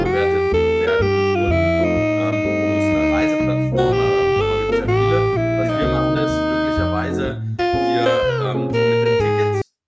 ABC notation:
X:1
M:4/4
L:1/8
Q:"Swing" 1/4=124
K:Cmix
V:1 name="Alto saxophone"
G2 A B G F E _E- | _E E6 _G | G2 A B G2 E _E- | _E E4- E z F- |
F c2 z B B _A G |]
V:2 name="Upright piano"
z2 [A,CEG] z4 [A,C_EF] | z2 [A,C_EG] z4 [B,CFc] | z3 [B,CFA] z4 | [B,C_E_G]3 z2 [A,CEG] z2 |
[C_DF_A] z2 [CDFA] z4 |]
V:3 name="Upright bass" clef=bass
F,,2 E,,2 G,,2 F,,2 | A,,2 G,,2 D,, z C,,2 | (3B,,, G,,, F,,, G,,,2 A,,,2 B,,,2 | C,,2 _E,,2 F,,2 A,, z |
B,,2 C,2 B,,2 _A,,2 |]